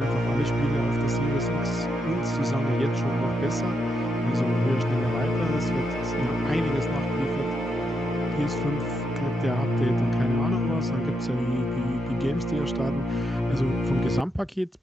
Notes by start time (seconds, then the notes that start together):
Already playing: A#1 A#2 F3 D#4 F4 A#4
3.37 A4
10.35 A#1 A#2
13.20 F4
13.51 A#4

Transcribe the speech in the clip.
einfach alle Spiele auf der Series X und sie sagen ja jetzt schon noch besser. Also höher, schneller, weiter. Es wird ja einiges nachgeliefert. Gears 5 kriegt ja Update und keine Ahnung was. Dann gibt es ja die, die, die Games, die ja starten. Also vom Gesamtpaket